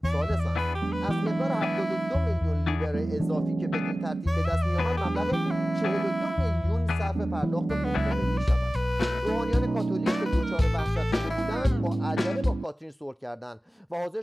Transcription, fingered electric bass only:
X:1
M:4/4
L:1/8
Q:"Swing 16ths" 1/4=114
K:Emix
V:1 name="Fingered electric bass" clef=bass
E,, E,,3 E,4 | E,, E,,3 E,4 | E,, E,,3 E,4 | E,, E,,3 E, D,, C,, B,,, |
B,,, B,,,3 B,,4 | A,,, A,,,3 A,,4 |]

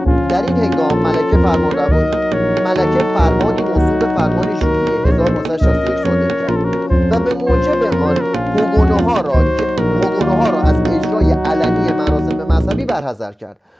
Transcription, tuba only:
X:1
M:9/8
L:1/8
Q:3/8=97
K:none
V:1 name="Tuba" clef=bass
_B,,, z F,,2 B,,,2 F,,3 | _E,, z _B,,,2 E,,2 B,,,3 | _E,, z _B,,,2 E,,2 B,,,3 | _B,,, z F,,2 B,,,2 F,,3 |
_B,,, z F,,2 B,,,2 F,,3 | _E,, z _B,,,2 E,,2 B,,,3 | _E,, z _B,,,2 E,,2 B,,,3 |]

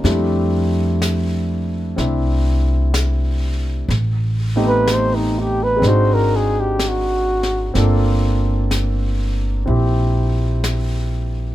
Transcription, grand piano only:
X:1
M:4/4
L:1/8
Q:"Swing" 1/4=62
K:F
V:1 name="Grand piano"
[G,A,CDE]4 [CDE]4 | z [A,=B,C_EG]3 [^G,^B,D^D^F]4 | [B,CDFA]4 [CEG]4 |]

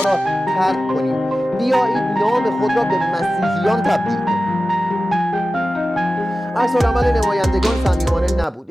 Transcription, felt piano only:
X:1
M:4/4
L:1/8
Q:1/4=142
K:Cm
V:1 name="Felt piano" clef=bass
C, E, G, C C, E,2 G, | C, E, G, C C, E,2 G, | G,, F, G, B, G,, F,2 G, | F, A, C E F, A,2 C |
C, E, G, C C, E,2 G, |]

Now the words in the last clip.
را ترک کنیم. بیایید نام خود را به مسیحیان تبدیل کنیم. عکس عمل نمایندگان صمیمانه نبود.